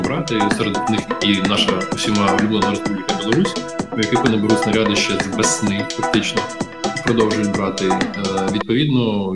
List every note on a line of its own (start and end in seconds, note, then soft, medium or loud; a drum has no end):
0.00 8.63 E4 medium
0.00 8.63 B4 medium
0.00 8.63 E5 medium
0.00 2.58 E6 medium
0.04 0.12 E1 loud
0.04 kick loud
0.04 claves medium
0.04 shaker soft
0.17 0.23 A1 loud
0.28 open hi-hat loud
0.40 0.46 B3 loud
0.40 0.46 E4 medium
0.40 0.46 B4 loud
0.40 low woodblock medium
0.40 shaker soft
0.51 finger snap medium
0.51 kick loud
0.51 mid tom medium
0.51 shaker medium
0.64 claves medium
0.75 1.15 E1 medium
0.75 0.86 B3 medium
0.75 0.86 E4 medium
0.75 0.86 B4 loud
0.75 open hi-hat loud
0.75 shaker soft
0.87 low woodblock medium
0.87 shaker soft
0.98 kick loud
0.98 shaker medium
1.11 cross-stick medium
1.21 1.50 E1 loud
1.21 open hi-hat loud
1.21 claves medium
1.34 shaker soft
1.45 finger snap medium
1.45 kick loud
1.45 shaker soft
1.57 1.64 D1 loud
1.57 mid tom medium
1.57 shaker soft
1.68 1.83 G1 medium
1.68 cross-stick medium
1.68 open hi-hat loud
1.81 claves medium
1.81 shaker soft
1.92 1.99 E1 loud
1.92 kick loud
1.92 shaker soft
2.04 2.11 A1 loud
2.15 open hi-hat medium
2.15 open hi-hat loud
2.28 2.38 B3 medium
2.28 2.38 E4 medium
2.28 2.38 B4 loud
2.28 claves medium
2.28 low woodblock medium
2.28 shaker soft
2.39 finger snap medium
2.39 kick loud
2.39 mid tom medium
2.39 shaker soft
2.56 6.33 B5 medium
2.62 3.02 E1 medium
2.62 2.69 B3 medium
2.62 2.69 E4 medium
2.62 2.69 B4 loud
2.62 cross-stick medium
2.62 open hi-hat medium
2.62 shaker soft
2.75 shaker soft
2.86 kick loud
2.86 claves medium
2.86 shaker medium
3.09 3.37 E1 loud
3.09 open hi-hat medium
3.09 low woodblock medium
3.22 shaker soft
3.32 finger snap medium
3.32 kick loud
3.32 shaker medium
3.45 3.52 D1 loud
3.45 cross-stick medium
3.45 claves medium
3.45 shaker soft
3.56 3.71 G1 medium
3.56 open hi-hat medium
3.68 shaker soft
3.79 3.87 E1 loud
3.79 kick loud
3.79 shaker medium
3.92 3.99 A1 loud
4.03 open hi-hat medium
4.03 claves medium
4.15 4.21 B3 loud
4.15 4.21 E4 medium
4.15 4.21 B4 loud
4.15 low woodblock medium
4.15 shaker soft
4.26 finger snap medium
4.26 kick loud
4.26 mid tom medium
4.26 shaker medium
4.50 4.90 E1 medium
4.50 4.61 B3 medium
4.50 4.61 E4 medium
4.50 4.61 B4 loud
4.50 open hi-hat medium
4.50 shaker soft
4.62 claves medium
4.62 low woodblock medium
4.62 shaker soft
4.73 kick loud
4.73 shaker medium
4.86 cross-stick medium
4.96 5.25 E1 loud
4.96 open hi-hat medium
4.96 open hi-hat loud
5.09 shaker soft
5.20 finger snap medium
5.20 kick loud
5.20 claves medium
5.20 shaker medium
5.32 5.39 D1 loud
5.32 mid tom medium
5.32 shaker soft
5.43 5.58 G1 medium
5.43 5.55 B3 medium
5.43 5.55 E4 medium
5.43 5.55 B4 medium
5.43 cross-stick medium
5.43 open hi-hat medium
5.56 shaker soft
5.67 5.74 E1 loud
5.67 kick loud
5.67 shaker medium
5.79 5.86 A1 loud
5.79 claves medium
5.90 open hi-hat medium
6.03 6.13 B3 medium
6.03 6.13 E4 medium
6.03 6.13 B4 loud
6.03 low woodblock medium
6.03 shaker soft
6.14 finger snap medium
6.14 kick loud
6.14 mid tom medium
6.14 shaker medium
6.31 8.63 D6 medium
6.37 6.77 E1 medium
6.37 6.44 B3 medium
6.37 6.44 E4 medium
6.37 6.44 B4 loud
6.37 cross-stick medium
6.37 open hi-hat medium
6.37 claves medium
6.37 shaker soft
6.50 shaker soft
6.61 kick loud
6.61 shaker medium
6.84 7.12 E1 loud
6.84 open hi-hat medium
6.84 low woodblock medium
6.96 claves medium
6.96 shaker soft
7.07 finger snap medium
7.07 kick loud
7.07 shaker medium
7.20 7.27 D1 loud
7.20 cross-stick medium
7.20 shaker soft
7.31 7.46 G1 medium
7.31 open hi-hat medium
7.43 shaker soft
7.54 7.62 E1 loud
7.54 kick loud
7.54 claves medium
7.54 shaker medium
7.67 7.74 A1 loud
7.78 open hi-hat medium
7.78 shaker soft
7.90 7.96 B3 loud
7.90 7.96 E4 medium
7.90 7.96 B4 loud
7.90 low woodblock medium
7.90 shaker soft
8.01 finger snap medium
8.01 kick loud
8.01 mid tom medium
8.01 shaker medium
8.14 claves medium
8.25 8.47 E1 medium
8.25 open hi-hat medium
8.25 shaker soft
8.37 low woodblock medium
8.37 shaker soft
8.48 8.56 B1 medium
8.48 kick loud
8.48 swell medium
8.48 shaker medium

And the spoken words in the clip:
брати. Серед них і наша усіма улюблена Республіка Білорусь, у яких вони беруть снаряди ще з весни, фактично, і продовжують брати. Е, відповідно,